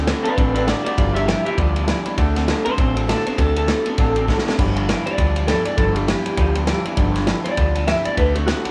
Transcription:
Already playing: D2
0.07 D3 A3 B3 C4 F#4 D5 F#5 A5, snare, ride
0.23 D3 B3 D4 F#4 B4 D5 F#5 A5, muted upright bass stroke, ride
0.28 A3 C4
0.36 A1 D3 A3 C4 D4 F#4 B4 D5 F#5 A5, kick, ride
0.54 D3 A3 C4 D4 F#4 B4 D5 F#5 A5, ride
0.67 D3 A3 B3 C4 F#4 D5 F#5 A5, snare, ride
0.84 D3 B3 C4 F#4 D5 F#5 A5, muted upright bass stroke, ride
0.88 A3
0.97 G1 G2 D3 F3 G3 B3 F4 G4 D5 G5 B5, kick, ride
1.14 G2 D3 F3 G3 B3 G4 D5 E5 G5 B5, ride
1.26 G2 D3 E3 F3 G3 B3 G4 E5 G5 B5, snare, ride
1.45 G2 E3 F3 G3 B3 G4 D5 E5 G5 B5, muted upright bass stroke, ride
1.58 D2 G2 F3 G3 B3 G4 D5 G5 B5, kick, ride
1.75 G2 F3 G3 B3 G4 D5 G5 B5, ride
1.88 G2 D3 E3 F3 G3 B3 G4 D5 G5 B5, snare, ride
2.06 G2 E3 F3 G3 B3 G4 D5 G5 B5, muted upright bass stroke, ride
2.18 D2 D3 A3 C4 F#4 D5 F#5 A5, kick, ride
2.34 D3 A3 C4 F#4 D5 F#5 A5, snare, ride
2.47 D3 A3 B3 C4 F#4 D5 F#5 A5, snare, ride
2.65 D3 A3 B3 C4 F#4 C5 D5 F#5 A5, muted upright bass stroke, ride
2.78 A1 D3 A3 C4 F#4 D5 F#5 A5, kick, ride
2.95 D3 A3 C4 F#4 D5 F#5 A5, ride
3.07 D3 A3 B3 C4 F#4 A4 D5 F#5 A5, snare, ride
3.25 D3 A3 B3 C4 F#4 C5 D5 F#5 A5, muted upright bass stroke, ride
3.37 D2 D3 A3 C4 F#4 A4 D5 F#5 A5, kick, ride
3.56 D3 A3 C4 F#4 A4 D5 F#5 A5, ride
3.68 D3 A3 B3 C4 F#4 D5 F#5, snare, ride
3.86 D3 A3 B3 C4 F#4 D5 F#5 A5, muted upright bass stroke, ride
3.98 A1 D3 A3 C4 F#4 D5 F#5 A5, kick, ride
4.15 D3 A3 C4 F#4 D5 F#5 A5, ride
4.28 D3 A3 B3 C4 F#4 D5 F#5 A5, kick, snare
4.38 snare
4.46 D3 A3 B3 C4 F#4 D5 F#5 A5, muted upright bass stroke, snare
4.58 G1 G2 D3 F3 G3 B3 G4 D5 G5 B5, kick, ride, crash
4.76 G2 D3 F3 G3 B3 G4 D5 G5 B5, ride
4.88 G2 D3 E3 F3 G3 B3 G4 D5 G5 B5, snare, ride
5.06 G2 E3 F3 G3 B3 G4 D5 G5 B5, muted upright bass stroke, ride
5.18 D2 G2 F3 G3 B3 G4 D5 G5 B5, kick, ride
5.36 G2 F3 G3 B3 G4 D5 G5 B5, ride
5.47 G2 D3 E3 F3 G3 B3 G4 A4 D5 G5 B5, snare, ride
5.65 G2 E3 F3 G3 B3 G4 D5 G5 B5, muted upright bass stroke, ride
5.77 G1 G2 D3 F3 G3 B3 G4 A4 D5 G5 B5, kick, ride
5.95 G2 D3 F3 G3 B3 G4 D5 G5 B5, ride
6.08 G2 D3 E3 F3 G3 B3 G4 G5, snare, ride
6.25 G2 E3 F3 G3 B3 G4 D5 G5 B5, muted upright bass stroke, ride
6.37 D2 G2 F3 G3 B3 G4 D5 G5 B5, kick, ride
6.55 G2 F3 G3 B3 G4 D5 G5 B5, ride
6.67 G2 D3 E3 F3 G3 B3 G4 D5 G5 B5, snare, ride
6.85 G2 E3 F3 G3 B3 G4 D5 G5 B5, muted upright bass stroke, ride
6.97 G1 G2 D3 F3 G3 B3 G4 D5 G5 B5, kick, ride
7.15 G2 D3 F3 G3 B3 G4 D5 G5 B5, snare, ride
7.27 G2 D3 E3 F3 G3 B3 G4 D5 G5 B5, snare, ride
7.44 G2 E3 F3 G3 B3 G4 D5 G5 B5, muted upright bass stroke, ride
7.57 D2 G2 F3 G3 B3 G4 D5 G5 B5, kick, ride
7.75 G2 F3 G3 B3 G4 D5 G5 B5, ride
7.87 G2 D3 E3 F3 G3 B3 G4 E5 G5 B5, snare, ride
8.05 G2 E3 F3 G3 B3 G4 D5 G5 B5, muted upright bass stroke, ride
8.17 D2 D3 A3 C4 F#4 B4 D5 F#5 A5, kick, ride
8.35 D3 A3 C4 F#4 D5 F#5 A5, ride
8.47 D3 A3 B3 C4 F#4 F#5 A5, snare, ride
8.64 D3 A3 B3 C4 F#4 D5 F#5 A5, muted upright bass stroke, ride

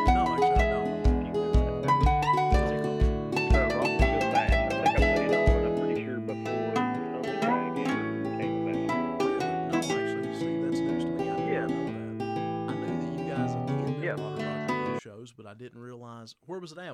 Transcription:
Already playing: E4
0.06 E2 F#5, kick
0.26 B5
0.38 G#4
0.42 F#5
0.55 G#3, kick
0.59 E5
0.85 D4
1.04 E2, kick
1.34 G#4
1.53 B2, kick
1.83 C#3
1.88 B5
2.01 D3, kick
2.06 F#5
2.22 B5
2.33 F#4 F#5
2.50 A3 D5, kick
2.84 F#4
3.00 A2, kick
3.32 F#4
3.36 A5
3.50 A3 E5, kick
3.70 D5
3.82 F#4 A5
3.99 A2 E3 G3 C#4 G4 E5, kick
4.21 C5
4.31 G4
4.35 A5
4.47 G2, kick
4.52 E5
4.70 C5
4.78 F#2
4.86 A5
4.96 E2 E3 G#3 D4 G#4, kick
5.02 E5
5.16 D5
5.29 G#4 E5
5.46 E3, kick
5.77 D4
5.95 A2
6.29 G4
6.45 E3 A3
6.76 B3 C#4
6.94 E2
7.23 A3 G4
7.42 B3
7.46 E3
7.76 C#4
7.85 C4 C#4
7.91 A2
8.25 G4
8.42 E3
8.74 C#4
8.89 E2 E4
9.20 C#4 G4
9.40 E3 F#4
9.72 B3 E4
9.82 C#4
9.89 A2 G4
10.23 C#4
10.41 E3
10.72 C#4
10.89 E2
11.19 G4
11.38 E3
11.69 C#4
11.87 A2
12.20 G4
12.36 E3
12.69 C#4
12.88 E2
13.18 G4
13.36 B2
13.67 C#3
13.87 D3
14.17 F#4
14.36 A3
14.68 B3 F#4
14.86 A2

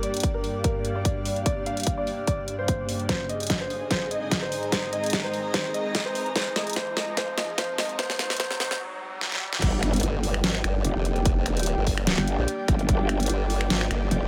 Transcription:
Already playing: G2 G3 A#3 D4 G4 D5 G5, riser
0.03 D5, closed hi-hat
0.14 F5, closed hi-hat
0.17 closed hi-hat
0.20 closed hi-hat
0.23 kick, closed hi-hat
0.34 A#4
0.44 open hi-hat
0.64 A#4, kick, closed hi-hat
0.85 closed hi-hat
0.95 D5
1.05 kick, closed hi-hat
1.25 open hi-hat
1.36 closed hi-hat
1.46 D5, kick, closed hi-hat
1.66 F5, closed hi-hat
1.77 closed hi-hat
1.80 closed hi-hat
1.83 closed hi-hat
1.87 kick, closed hi-hat
1.98 D5
2.07 open hi-hat
2.27 D5, kick, closed hi-hat
2.48 closed hi-hat
2.59 C5
2.68 kick, closed hi-hat
2.89 open hi-hat
3.00 closed hi-hat
3.09 G#2 G#3 C4 D#4 G#4 C5 D#5, kick, snare, closed hi-hat
3.26 D#5, closed hi-hat
3.40 closed hi-hat
3.43 closed hi-hat
3.47 snare, closed hi-hat
3.50 kick, closed hi-hat
3.61 C5
3.70 open hi-hat
3.87 C5 A#5, kick, snare, closed hi-hat
4.11 D#5, closed hi-hat
4.31 kick, snare, closed hi-hat
4.42 C5
4.52 open hi-hat
4.63 closed hi-hat
4.72 C5, kick, snare, closed hi-hat
4.93 D#5, closed hi-hat
5.04 closed hi-hat
5.06 closed hi-hat
5.10 snare, closed hi-hat
5.13 kick, closed hi-hat
5.24 C5
5.34 open hi-hat
5.54 C5, kick, snare, closed hi-hat
5.74 D#5, closed hi-hat
5.95 kick, snare, closed hi-hat
6.06 C5
6.15 open hi-hat
6.26 closed hi-hat
6.36 C5, kick, snare, closed hi-hat
6.56 D#5, snare, closed hi-hat
6.67 closed hi-hat
6.70 closed hi-hat
6.73 C5, snare, closed hi-hat
6.76 kick, closed hi-hat
6.97 D#5, snare, open hi-hat
7.17 C5, kick, snare, closed hi-hat
7.38 D#5, snare, closed hi-hat
7.58 C5, kick, snare, closed hi-hat
7.78 D#5, snare, open hi-hat
7.89 closed hi-hat
7.99 C5, kick, snare, closed hi-hat
8.10 snare
8.19 C5, snare, closed hi-hat
8.30 snare, closed hi-hat
8.33 closed hi-hat
8.37 C5, kick, snare, closed hi-hat
8.40 closed hi-hat
8.51 snare
8.60 C5, snare, open hi-hat
8.71 snare
9.21 snare
9.32 snare
9.53 snare
9.62 G1 G3 A#3 D4 G4, kick, closed hi-hat, crash, impact
9.77 D5 G5
9.83 finger snap, closed hi-hat
9.93 closed hi-hat
9.96 closed hi-hat
10.00 G1, closed hi-hat
10.03 closed hi-hat
10.23 open hi-hat
10.34 finger snap
10.44 G#1, snare, closed hi-hat
10.55 finger snap
10.64 G1, finger snap, closed hi-hat
10.85 F1, closed hi-hat
10.96 F1
11.05 closed hi-hat
11.16 closed hi-hat
11.25 kick, closed hi-hat
11.46 finger snap, closed hi-hat
11.52 E1
11.57 closed hi-hat
11.59 closed hi-hat
11.63 closed hi-hat
11.66 closed hi-hat
11.77 G1
11.87 kick, open hi-hat
11.98 finger snap
12.07 snare, closed hi-hat
12.18 G1, finger snap
12.28 closed hi-hat
12.38 A#1
12.48 closed hi-hat
12.68 G1, finger snap, kick, closed hi-hat
12.79 closed hi-hat
12.89 G1, kick, closed hi-hat
13.09 finger snap, closed hi-hat
13.20 closed hi-hat
13.23 closed hi-hat
13.26 closed hi-hat
13.29 G1, closed hi-hat
13.50 open hi-hat
13.61 finger snap
13.70 G#1, snare, closed hi-hat
13.81 finger snap
13.91 G1, finger snap, closed hi-hat
14.11 F1, closed hi-hat
14.22 F1

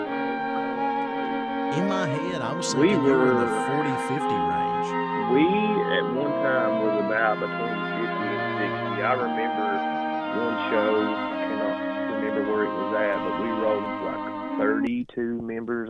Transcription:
0.07 D#2 C#4 A#4 G5
0.43 C#4 A#4
0.77 G#5
1.10 D#2 G5
1.49 C#4 A#4
1.81 D#5
2.14 E2 C5
2.49 C4 A#4
2.82 E5
3.18 E2 G5
3.51 C4 A#4
4.19 F2 C4 G#4 G#5
4.53 C4 G#4
4.88 A#5
5.21 F2 G#5
5.52 C4 G#4
6.18 C2 A#3 E4 C5
6.84 E5
7.17 F2 G#3 F4 F5
8.19 A#2 D5
8.86 F5
9.20 D#2 A#3 D#4 G5
10.25 G#2 C4 F5
11.34 G2 C#4 D#5
12.10 C#5
12.49 G#2 C4 D#4 C5
14.47 C#4

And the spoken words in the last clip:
Oh golly. In my head, I was We thinking you were in the were- 40, 50 range. We at one time was about between fifty and sixty. I remember one show. I cannot remember where it was at, but we rolled like thirty-two members.